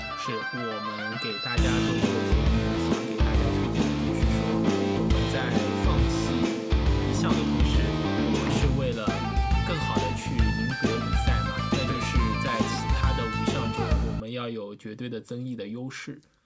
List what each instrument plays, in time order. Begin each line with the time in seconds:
Already playing: lead electric guitar E5
0.11 lead electric guitar D5
0.25 lead electric guitar C5
0.42 lead electric guitar G5
0.57 lead electric guitar E5
0.71 lead electric guitar D5
0.85 lead electric guitar C5
0.98 lead electric guitar G5
1.13 lead electric guitar E5
1.30 lead electric guitar E5
1.57 picked electric bass A1, overdriven electric guitar A2 E3 A3, tonewheel organ E4 A4 C5, kick, crash
1.87 picked electric bass A1, overdriven electric guitar A2 E3
1.97 snare
2.02 picked electric bass G2, overdriven electric guitar G3 D4 G4, snare, open hi-hat
2.31 picked electric bass D2, overdriven electric guitar D3 A3 D4, kick
2.45 picked electric bass A1, overdriven electric guitar A2 E3 A3, kick, open hi-hat
2.74 picked electric bass E2, overdriven electric guitar E3 B3 E4
2.90 muted picked electric bass stroke, muted overdriven electric guitar stroke, snare, open hi-hat
3.19 picked electric bass D2, overdriven electric guitar D3 A3 D4, kick
3.33 picked electric bass G1, overdriven electric guitar G2 D3 G3, kick, open hi-hat
3.64 picked electric bass A1, overdriven electric guitar A2 E3
3.73 snare
3.78 picked electric bass D2, overdriven electric guitar D3 A3 D4, snare, open hi-hat
4.07 picked electric bass A1, overdriven electric guitar A2 E3
4.21 picked electric bass A1, overdriven electric guitar A2 E3 A3, kick, open hi-hat
4.52 picked electric bass A1, overdriven electric guitar A2 E3
4.64 picked electric bass G2, overdriven electric guitar G3 D4 G4, snare, open hi-hat
4.95 picked electric bass A1, overdriven electric guitar A2 E3
5.10 picked electric bass A1, overdriven electric guitar A2 E3 A3, tonewheel organ E4 A4 C5, kick, crash
5.39 picked electric bass A1, overdriven electric guitar A2 E3
5.49 snare
5.54 picked electric bass G2, overdriven electric guitar G3 D4 G4, snare, open hi-hat
5.84 picked electric bass D2, overdriven electric guitar D3 A3 D4, kick
5.97 picked electric bass A1, overdriven electric guitar A2 E3 A3, kick, open hi-hat
6.27 picked electric bass E2, overdriven electric guitar E3 B3 E4
6.41 muted picked electric bass stroke, muted overdriven electric guitar stroke, snare, open hi-hat
6.71 picked electric bass D2, overdriven electric guitar D3 A3 D4, kick
6.86 picked electric bass G1, overdriven electric guitar G2 D3 G3, kick, open hi-hat
7.15 picked electric bass A1, overdriven electric guitar A2 E3
7.29 picked electric bass D2, overdriven electric guitar D3 A3 D4, snare, open hi-hat
7.60 picked electric bass D2, overdriven electric guitar D3 A3 D4, kick
7.74 picked electric bass D#2, overdriven electric guitar D#3 A#3 D#4, kick, open hi-hat
8.04 picked electric bass G2, overdriven electric guitar G3 D4 G4
8.18 picked electric bass D2, overdriven electric guitar D3 A3 D4, high tom
8.33 snare
8.47 picked electric bass A1, overdriven electric guitar A2 E3 A3, mid tom
8.55 snare
8.61 picked electric bass A1, kick, open hi-hat
8.92 open hi-hat
9.07 picked electric bass A1, lead electric guitar A4, snare, open hi-hat
9.24 lead electric guitar G4
9.37 kick, open hi-hat
9.51 picked electric bass A1, lead electric guitar A4, kick, open hi-hat
9.69 lead electric guitar A4
9.81 picked electric bass A1, open hi-hat
9.95 picked electric bass G1, snare, open hi-hat
10.25 picked electric bass A1, open hi-hat
10.39 picked electric bass A1, lead electric guitar A5, kick, open hi-hat
10.69 lead electric guitar G5, open hi-hat
10.83 picked electric bass A1, lead electric guitar D5, snare, open hi-hat
11.01 lead electric guitar E5
11.13 lead electric guitar G5, kick, open hi-hat
11.27 picked electric bass A1, lead electric guitar E5, kick, open hi-hat
11.46 lead electric guitar C5
11.57 picked electric bass A1, lead electric guitar D5, open hi-hat
11.71 picked electric bass G1, lead electric guitar E5, snare, open hi-hat
11.88 lead electric guitar D5
12.01 picked electric bass A1, lead electric guitar A4, open hi-hat
12.15 picked electric bass A1, kick, open hi-hat
12.20 lead electric guitar C5
12.34 lead electric guitar D5
12.45 lead electric guitar C5, open hi-hat
12.53 snare
12.59 picked electric bass A1, lead electric guitar G4, snare, open hi-hat
12.78 lead electric guitar A4
12.89 lead electric guitar C5, kick, open hi-hat
13.03 picked electric bass A1, lead electric guitar A4, kick, open hi-hat
13.33 picked electric bass A1, open hi-hat
13.46 picked electric bass G1, snare, open hi-hat
13.77 picked electric bass A1, open hi-hat
13.91 picked electric bass A1, kick, open hi-hat